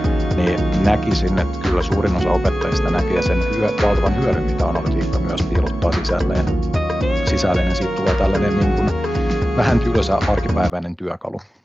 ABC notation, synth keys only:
X:1
M:4/4
L:1/8
Q:"Swing 16ths" 1/4=112
K:Ebm
V:1 name="Synth keys"
[E,G,B,DA]2 [E,G,B,DF]3 z2 [E,G,B,DF] | [=D,=A,=B,^C^F]2 [D,A,B,C=A]3 z2 [D,A,B,CF] | [=D,=A,=B,^C^F]2 [D,A,B,C_F]3 z2 [D,A,B,C^F] | [E,G,B,DF]2 [E,G,B,DF]3 z2 [E,G,B,DG] |
[E,G,B,DA]2 [E,G,B,DF]3 z2 [E,G,B,DE] |]